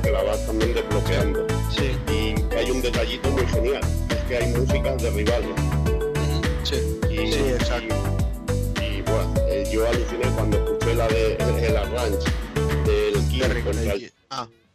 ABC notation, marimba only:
X:1
M:4/4
L:1/16
Q:1/4=103
K:D
V:1 name="Marimba"
c c3 B4 A A3 B2 A2- | A B3 B4 d4 d2 e2 | d d3 B4 A A3 B2 A2 | B B3 d2 d4 B2 d2 e2 |
c c3 B4 A A3 c2 e2 | d3 B3 A8 z2 |]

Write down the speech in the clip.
Que la vas también desbloqueando. Sí. Y hay un detallito muy genial, que es que hay músicas de rivales. Sí, Y, sí, y- exacto. Y, bueno, eh, yo aluciné cuando escuché la de el arrange del El King contra el Ah,